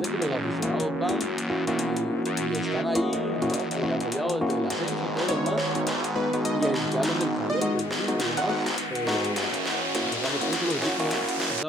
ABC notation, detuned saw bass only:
X:1
M:4/4
L:1/16
Q:"Swing 16ths" 1/4=103
K:F#mix
V:1 name="Detuned saw bass" clef=bass
F,,,4 F,,,4 F,,,3 A,,,4 F,,- | F,,3 z2 F,,,4 F,,,2 F,,,3 F,,,2 | G,,,4 G,,,4 G,,,3 B,,,4 G,,,- | G,,,3 z6 G,,,3 z4 |
F,,,4 F,,,4 F,,,3 A,,,4 F,, |]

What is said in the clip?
de que los aficionados van y, y están ahí, y los han apoyado desde el ascenso y todo lo demás, y, y que hablan del calor, del clima y demás, pero están sacando puntos los equipos ahí. Sí, nos está